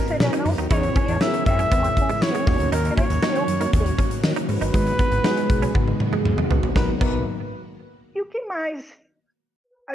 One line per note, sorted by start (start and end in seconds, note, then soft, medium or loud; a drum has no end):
0.00 0.67 D#3 medium
0.00 0.69 F#3 medium
0.00 0.70 B3 medium
0.00 2.43 B3 medium
0.00 0.72 D#4 medium
0.00 0.67 F#4 medium
0.00 0.73 F#4 medium
0.00 0.40 A#4 medium
0.00 0.73 A#4 medium
0.00 0.73 D#5 medium
0.00 0.73 A#5 medium
0.08 closed hi-hat soft
0.20 0.30 B2 loud
0.20 snare loud
0.20 tambourine medium
0.33 0.42 D#4 medium
0.33 closed hi-hat medium
0.45 0.55 F#2 medium
0.45 muted clean electric guitar stroke soft
0.45 open hi-hat medium
0.58 0.68 D#2 medium
0.58 0.67 D#4 medium
0.58 closed hi-hat medium
0.70 0.90 E2 loud
0.70 2.46 C#3 medium
0.70 2.45 E3 medium
0.70 2.46 G#3 medium
0.70 1.10 B3 medium
0.70 1.10 C#4 medium
0.70 2.45 E4 medium
0.70 1.10 E4 medium
0.70 0.80 E4 medium
0.70 1.10 G#4 medium
0.70 1.11 C#5 medium
0.70 1.23 C#5 loud
0.70 kick loud
0.70 closed hi-hat medium
0.83 muted clean electric guitar stroke soft
0.83 closed hi-hat soft
0.96 1.05 C#4 medium
0.96 kick loud
0.96 closed hi-hat medium
1.08 1.18 E2 loud
1.08 closed hi-hat medium
1.20 2.00 B3 medium
1.20 2.00 C#4 medium
1.20 1.30 D#4 medium
1.20 2.00 E4 medium
1.20 2.00 G#4 medium
1.20 2.01 A#4 medium
1.20 1.46 E5 loud
1.20 snare loud
1.20 tambourine medium
1.34 muted clean electric guitar stroke soft
1.34 closed hi-hat medium
1.46 1.65 F#2 loud
1.46 2.24 E5 loud
1.46 kick medium
1.46 closed hi-hat medium
1.59 1.68 C#4 medium
1.59 closed hi-hat medium
1.72 1.91 E2 loud
1.72 1.81 B3 medium
1.72 kick loud
1.72 closed hi-hat medium
1.84 muted clean electric guitar stroke soft
1.84 closed hi-hat medium
1.97 kick medium
1.97 closed hi-hat medium
2.09 2.19 G#3 medium
2.09 closed hi-hat medium
2.22 2.31 E3 loud
2.22 2.73 C#5 loud
2.22 muted clean electric guitar stroke soft
2.22 snare loud
2.22 tambourine medium
2.35 2.44 G#3 medium
2.35 closed hi-hat medium
2.46 2.57 D#2 loud
2.46 6.72 D#3 medium
2.46 6.72 F#3 medium
2.46 3.07 A#3 medium
2.46 2.56 A#3 medium
2.46 4.72 A#3 medium
2.46 3.07 C#4 medium
2.46 4.72 C#4 medium
2.46 3.08 D#4 medium
2.46 6.72 F#4 medium
2.46 3.08 F#4 medium
2.46 3.08 C#5 medium
2.46 kick loud
2.46 open hi-hat medium
2.60 2.69 D2 loud
2.60 closed hi-hat medium
2.72 2.91 D#2 loud
2.72 2.82 D#4 medium
2.72 2.96 A#4 medium
2.72 closed hi-hat loud
2.85 muted clean electric guitar stroke soft
2.85 closed hi-hat soft
2.97 3.07 C#4 medium
2.97 3.69 C#5 loud
2.97 kick loud
2.97 closed hi-hat medium
3.10 3.20 D#2 loud
3.10 closed hi-hat medium
3.22 4.02 A#3 medium
3.22 4.02 C#4 medium
3.22 4.02 D#4 medium
3.22 3.32 D#4 loud
3.22 4.02 F#4 medium
3.22 4.02 C#5 medium
3.22 snare loud
3.22 tambourine medium
3.35 muted clean electric guitar stroke soft
3.35 closed hi-hat soft
3.48 3.67 F#2 medium
3.48 closed hi-hat medium
3.61 3.70 A#3 medium
3.61 closed hi-hat medium
3.73 3.92 D#2 loud
3.73 4.20 C#5 medium
3.73 kick loud
3.73 closed hi-hat medium
3.86 closed hi-hat medium
3.98 4.08 C#4 medium
3.98 kick medium
3.98 closed hi-hat medium
4.11 closed hi-hat medium
4.23 4.33 D#3 loud
4.23 snare loud
4.23 tambourine medium
4.36 4.46 D#4 medium
4.36 closed hi-hat medium
4.49 4.58 G#2 medium
4.49 6.22 B4 loud
4.49 muted clean electric guitar stroke soft
4.49 open hi-hat medium
4.61 4.71 G1 loud
4.61 4.71 D#4 medium
4.61 closed hi-hat medium
4.73 4.93 G#1 loud
4.73 5.13 G#3 medium
4.73 6.74 G#3 medium
4.73 4.83 G#3 medium
4.73 5.13 B3 medium
4.73 6.74 B3 medium
4.73 5.13 D#4 medium
4.73 5.14 F#4 medium
4.73 5.14 B4 medium
4.73 kick loud
4.73 closed hi-hat medium
4.87 muted clean electric guitar stroke soft
4.87 closed hi-hat medium
4.99 5.08 B3 medium
4.99 kick loud
4.99 closed hi-hat medium
5.12 5.21 G#1 loud
5.12 closed hi-hat soft
5.24 6.03 G#3 medium
5.24 6.03 B3 medium
5.24 6.03 D#4 medium
5.24 5.34 D#4 medium
5.24 6.04 F#4 medium
5.24 6.04 G#4 loud
5.24 snare loud
5.24 tambourine medium
5.37 muted clean electric guitar stroke soft
5.37 closed hi-hat medium
5.50 5.69 B1 medium
5.50 kick medium
5.50 closed hi-hat medium
5.62 5.72 C#4 medium
5.62 closed hi-hat medium
5.75 5.94 G#1 loud
5.75 5.84 B3 medium
5.75 kick loud
5.75 high tom medium
5.88 muted clean electric guitar stroke soft
5.88 high tom medium
6.00 mid tom medium
6.13 6.22 G#3 medium
6.13 mid tom medium
6.25 6.35 G#2 loud
6.25 muted clean electric guitar stroke soft
6.25 mid tom medium
6.38 6.47 G#3 medium
6.38 mid tom medium
6.50 6.60 C#2 medium
6.50 6.60 B3 medium
6.50 floor tom loud
6.63 6.73 A#1 medium
6.63 floor tom loud
6.76 6.90 B1 loud
6.76 6.99 D#3 medium
6.76 6.90 F#3 medium
6.76 6.99 F#3 medium
6.76 7.00 A#3 medium
6.76 6.90 B3 medium
6.76 6.85 B3 medium
6.76 7.00 B3 medium
6.76 6.90 D#4 medium
6.76 6.99 F#4 medium
6.76 6.90 A#4 medium
6.76 6.90 B4 medium
6.76 kick loud
6.76 snare medium
7.01 7.24 B1 loud
7.01 7.24 F#3 medium
7.01 7.24 B3 medium
7.01 7.16 B3 medium
7.01 7.24 D#4 medium
7.01 7.24 A#4 medium
7.01 7.25 B4 medium
7.01 kick loud
7.01 crash medium